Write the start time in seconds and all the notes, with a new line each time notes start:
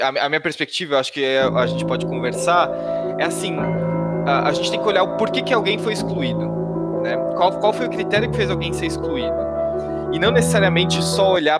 1.40 A1
1.60 C5
1.80 E4
1.99 F#4
2.15 E4
2.34 C5
2.51 E5
2.69 D5
2.86 E5
3.03 F#4
3.22 E4
3.39 F#4
3.57 A1 E6 F#6
3.64 C7
3.75 C5
3.93 E4
4.12 F#4
4.29 E4
4.49 C5
4.69 E5
4.89 D5
5.10 E5
5.31 F#4
5.55 E4
5.77 F#4
5.97 A1
6.17 C5
6.36 E4
6.56 F#4
6.75 E4
6.93 C5
7.10 E5
7.26 D5
7.43 E5
7.62 F#4
7.78 E4
7.96 F#4
8.15 D2
8.33 B4
8.50 E4
8.69 F#4
8.86 E4
9.03 B4
9.20 E5
9.38 D5
9.55 E5
9.72 F#4
9.88 E4
10.06 F#4
10.25 E2
10.40 B4
10.59 E4
10.76 F#4
10.94 E4
11.13 B4
11.32 D5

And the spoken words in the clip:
A, a minha perspectiva, eu acho que é, a gente pode conversar, é assim: a, a, gente tem que olhar o porquê que alguém foi excluído. Né? Qual, qual foi o critério que fez alguém ser excluído? E não necessariamente só olhar